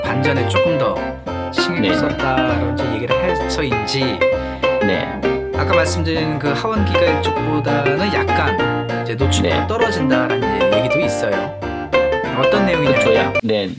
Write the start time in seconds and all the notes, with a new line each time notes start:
Already playing: D5
0.04 G2 D3 F3 A#3 D4 G4
0.25 A#4
0.35 D3 F3 A#3 D4 G4
0.56 C5
0.65 C2 C3 G3 A#3 E4 G4
0.96 C3 G3 A#3 E4 G4
1.26 F1 F3 C4 D#4 A4
1.56 F3 C4 D#4 F4 A4
1.76 D4
1.87 C2 F3 C4 D#4 A4
1.99 D4
2.10 D#4
2.18 F3 C4 D#4 F4 A4
2.37 D#4
2.48 F1 F3 C4 D4 D#4 A4
2.78 F3 C4 D#4 A4
3.09 C2 F3 C4 D#4 A4 C5
3.29 A4
3.40 F3 C4 D#4 A4
3.70 F1 F3 C4 D#4 G#4 A4
4.01 F3 C4 D#4 A4
4.21 C5
4.32 C2 F3 C4 D#4 A4
4.62 F3 C4 D#4 A4 C5
4.81 G#4
4.92 C2 C3 G3 A#3 D#4 G4
5.22 C3 G3 A#3 D#4 G4
5.53 F2 F3 C4 D#4 A4
5.73 C5
5.84 F3 C4 D#4 A4
6.14 A#1 D3 F3 A#3 D4 G#4
6.46 D3 F3 A#3 D4 G#4
6.76 F2 D3 F3 A#3 D4 G#4
6.95 C5
7.05 D3 F3 A#3 D4 G#4 A#4
7.25 A4
7.36 A#1 D3 F3 A#3 D4 G#4
7.67 D3 F3 A#3 D4 G#4
7.86 G4
7.96 F2 D3 F3 A#3 D4 F4 G#4
8.16 G4
8.27 D3 F3 A#3 D4 G#4
8.47 A4
8.58 A#1 D3 F3 A#3 D4 G#4 A#4
8.89 D3 F3 A#3 D4 G#4
9.20 F2 D3 F3 A#3 D4 G#4
9.50 D3 F3 A#3 D4 G#4
9.80 F1 F3 C4 D#4 A4
10.00 C4
10.12 F3 C4 D#4 A4
10.30 G4
10.41 C2 F3 C4 D#4 A4
10.61 C5
10.71 F3 C4 D#4 A4 D#5
10.90 D5
11.02 G1 D3 F3 A#3 D4 G4
11.32 D3 F3 A#3 D4 G4
11.62 D2 D3 F3 A#3 D4 G4
11.92 D3 F3 A#3 D4 G4 C5
12.12 A4
12.23 C2 C3 G3 A#3 E4 G4 A#4
12.43 C5
12.53 C3 G3 A#3 E4 G4 D5
12.73 B4
12.84 G1 C3 G3 A#3 E4 G4 C5
12.96 D5
13.07 C5
13.14 C3 G3 A#3 E4 G4 A#4
13.35 D5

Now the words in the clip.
반전에 조금 더 신경을 네네. 썼다라는 이제 얘기를 해서인지 네. 아까 말씀드린 그 하원 기가 일 쪽보다는 약간 이제 노출도가 네. 떨어진다라는 이제 얘기도 있어요. 어떤. 내용이냐면요. 야, 네.